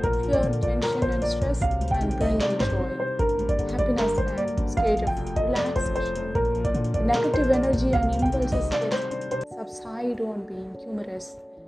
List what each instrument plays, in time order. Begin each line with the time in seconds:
Already playing: analog synth pad F4
0.03 808-style bass A#1, felt piano A#2, analog synth pad D3 A#3 A#4, grand piano A#4, kick, closed hi-hat
0.13 closed hi-hat
0.23 felt piano F3, closed hi-hat
0.33 808-style bass A#1, grand piano D5, kick, closed hi-hat
0.43 808-style bass A#2, felt piano D3, closed hi-hat
0.53 closed hi-hat
0.63 808-style bass A#1, felt piano F3, grand piano D5, kick, closed hi-hat
0.82 felt piano A#2, grand piano A#4, snare, clap, closed hi-hat
0.92 closed hi-hat
1.02 808-style bass A#1, felt piano F3, grand piano C5, kick, closed hi-hat
1.12 closed hi-hat
1.22 felt piano A#3, grand piano D5, closed hi-hat
1.32 closed hi-hat
1.41 808-style bass A#1, felt piano A#2, kick, closed hi-hat
1.61 808-style bass C2, felt piano C3, analog synth pad D#3 C4 G4 C5, grand piano F5, kick, closed hi-hat
1.71 closed hi-hat
1.81 808-style bass D2, felt piano G3, closed hi-hat
1.88 808-style bass C2, grand piano G5, kick, closed hi-hat
1.94 closed hi-hat
2.01 felt piano D#3, closed hi-hat
2.11 808-style bass A#1, closed hi-hat
2.20 808-style bass C2, felt piano G3, grand piano D#5, kick, open hi-hat
2.40 felt piano C3, grand piano D5, snare, clap, closed hi-hat
2.50 closed hi-hat
2.60 808-style bass G2, felt piano G3, grand piano C5, kick, snare, clap, closed hi-hat
2.70 kick, closed hi-hat
2.80 felt piano C4
3.00 felt piano C3, grand piano C5
3.19 808-style bass G1, felt piano G2, analog synth pad D3 A#3 G4 A#4, grand piano A#4, kick, closed hi-hat
3.29 closed hi-hat
3.39 808-style bass A1, felt piano G3, closed hi-hat
3.49 808-style bass G1, grand piano D5, kick, closed hi-hat
3.59 808-style bass G1, felt piano D3, closed hi-hat
3.69 closed hi-hat
3.79 808-style bass G1, felt piano G3, grand piano D5, kick, closed hi-hat
3.98 felt piano G2, grand piano A#4, snare, clap, closed hi-hat
4.08 closed hi-hat
4.18 808-style bass G1, felt piano G3, grand piano C5, kick, closed hi-hat
4.28 closed hi-hat
4.38 felt piano A#3, grand piano D5, closed hi-hat
4.48 closed hi-hat
4.57 808-style bass G1, felt piano G2, kick, closed hi-hat
4.77 808-style bass F1, felt piano F2, analog synth pad C3 A3 F4 A4, grand piano F5, kick, closed hi-hat
4.87 closed hi-hat
4.97 808-style bass C2, felt piano F3, closed hi-hat
5.07 808-style bass F1, grand piano G5, kick, closed hi-hat
5.16 felt piano C3, closed hi-hat
5.27 closed hi-hat
5.36 808-style bass F1, felt piano F3, grand piano D#5, kick, closed hi-hat
5.56 felt piano F2, grand piano D5, snare, clap, closed hi-hat
5.66 closed hi-hat
5.76 808-style bass F1, felt piano F3, grand piano C5, kick, closed hi-hat
5.86 kick, closed hi-hat
5.96 felt piano A3, grand piano C5, closed hi-hat
6.06 closed hi-hat
6.15 felt piano F2, closed hi-hat
6.35 808-style bass A#1, felt piano A#2, analog synth pad D3 A#3 A#4, grand piano A#4, kick, closed hi-hat
6.45 closed hi-hat
6.55 felt piano F3, closed hi-hat
6.65 808-style bass A#1, grand piano D5, kick, closed hi-hat
6.75 808-style bass A#2, felt piano D3, closed hi-hat
6.84 closed hi-hat
6.94 808-style bass A#1, felt piano F3, grand piano D5, kick, closed hi-hat
7.14 felt piano A#2, grand piano A#4, snare, clap, closed hi-hat
7.24 closed hi-hat
7.33 808-style bass A#1, felt piano F3, grand piano C5, kick, closed hi-hat
7.44 closed hi-hat
7.53 felt piano A#3, grand piano D5, closed hi-hat
7.63 closed hi-hat
7.73 808-style bass A#1, felt piano A#2, kick, closed hi-hat
7.93 808-style bass C2, felt piano C3, analog synth pad D#3 C4 G4 C5, grand piano F5, kick, closed hi-hat
8.03 closed hi-hat
8.12 808-style bass D2, felt piano G3, closed hi-hat
8.19 808-style bass C2, grand piano G5, kick, closed hi-hat
8.26 closed hi-hat
8.32 felt piano D#3, closed hi-hat
8.42 808-style bass A#1, closed hi-hat
8.52 808-style bass C2, felt piano G3, grand piano D#5, kick, open hi-hat
8.72 felt piano C3, grand piano D5, snare, clap, closed hi-hat
8.82 closed hi-hat
8.92 felt piano G3, grand piano C5, snare, clap, closed hi-hat
9.02 closed hi-hat
9.11 felt piano C4, closed hi-hat
9.21 closed hi-hat
9.31 felt piano C3, grand piano C5, closed hi-hat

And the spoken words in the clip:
fear, tension, and stress, and bring in joy, happiness, and state of relaxation. The negative energy and impulses get subside on being humorous.